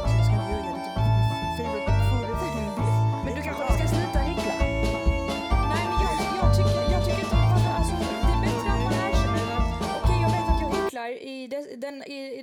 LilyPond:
<<
  \new Staff \with { instrumentName = "Violin" } { \time 2/4 \tempo 4 = 132 e''16 f''16 g''8. a''16 g''8 | a''4. cis''8 | e''16 f''8 d''16 e''8. d''16 | a'4~ a'16. d''32 cis''8 |
e''16 f''16 g''8. f''16 e''8 | cis''4. f''8 | g''16 a''16 bes''16 a''8. g''8 | d''4. e''8 |
f''16 g''16 a''8. g''16 f''8 | g''16 a''16 bes''8. a''16 cis''8 | e''16 f''16 f''8 e''16 f''16 g''8 | a''4. g''8 | }
  \new Staff \with { instrumentName = "Clarinet" } { \time 2/4 r2 | r2 | r2 | r2 |
r2 | r2 | r2 | r2 |
r2 | r2 | r2 | r4. g'8 | }
  \new Staff \with { instrumentName = "Hammered dulcimer" } { \time 2/4 <cis' e' a'>8 r16 <cis' e' a'>16 r8 <cis' e' a'>16 r16 | <cis' e' a'>8 r16 <cis' e' a'>16 r8 <cis' e' a'>16 r16 | <d' g' bes'>8 r16 <d' g' bes'>16 r8 <d' g' bes'>16 r16 | <cis' e' a'>8 r16 <cis' e' a'>16 r8 <cis' e' a'>16 r16 |
<cis' e' a'>8 r16 <cis' e' a'>16 r8 <cis' e' a'>16 r16 | <cis' e' a'>8 r16 <cis' e' a'>16 r8 <cis' e' a'>16 r16 | <bes d' g'>8 r16 <bes d' g'>16 r8 <bes d' g'>16 r16 | <bes d' g'>8 r16 <bes d' g'>16 r8 <bes d' g'>16 r16 |
<a cis' e'>8 r16 <a cis' e'>16 r8 <a cis' e'>16 r16 | <a cis' e'>8 r16 <a cis' e'>16 r8 <a cis' e'>16 r16 | <bes d' g'>8 r16 <bes d' a'>16 r8 <bes d' g'>16 r16 | <a cis' e'>8 r16 <a cis' e'>16 r8 <a cis' e'>16 r16 | }
  \new Staff \with { instrumentName = "Upright bass" } { \clef bass \time 2/4 a,,4 e,4 | a,,4 e,4 | g,,4 d,4 | a,,4 e,4 |
a,,4 e,4 | a,,4 e,4 | g,,4 d,4 | g,,4 g,,4 |
a,,4 e,4 | a,,4 a,,4 | g,,4 e,4 | a,,4 e,4 | }
  \new DrumStaff \with { instrumentName = "Drums" } \drummode { \time 2/4 r4 r4 | r4 r4 | r4 r4 | r4 r4 |
bd16 sn16 sn8 <bd sn>8 sn16 sn16 | bd8 sn8 bd8 sn8 | bd8 sn8 bd8 sn8 | bd8 sn8 <bd sn>16 sn16 sn16 sn16 |
bd8 sn8 bd8 sn8 | bd16 sn16 sn8 bd16 sn16 sn8 | bd16 sn16 sn8 bd8 sn16 sn16 | bd8 sn8 bd8 sn8 | }
>>